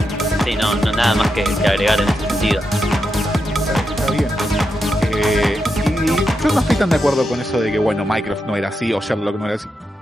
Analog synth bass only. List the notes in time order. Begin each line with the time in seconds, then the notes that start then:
0.09 G#1
0.20 G#1
0.30 G#1
0.51 G#1
0.62 G#1
0.72 G#1
0.93 G#1
1.04 G#2
1.14 G#1
1.35 G#1
1.46 G#1
1.56 G#1
1.77 G#1
1.88 G#1
1.98 G#1
2.19 G#1
2.30 G#1
2.40 G#1
2.61 G#1
2.72 G#2
2.82 G#1
3.03 G#1
3.14 G#1
3.24 G#1
3.45 G#1
3.56 G#1
3.66 G#1
3.87 G#1
3.98 G#1
4.08 G#1
4.29 G#1
4.40 G#2
4.50 G#1
4.71 G#1
4.81 G#1
4.92 G#1
5.13 G#1
5.23 G#1
5.34 G#1
5.55 G#1
5.65 G#1
5.76 G#1
5.97 G#1
6.07 G#1
6.18 G#1
6.39 G#1
6.49 G#2
6.60 G#1
6.70 G1
6.91 G1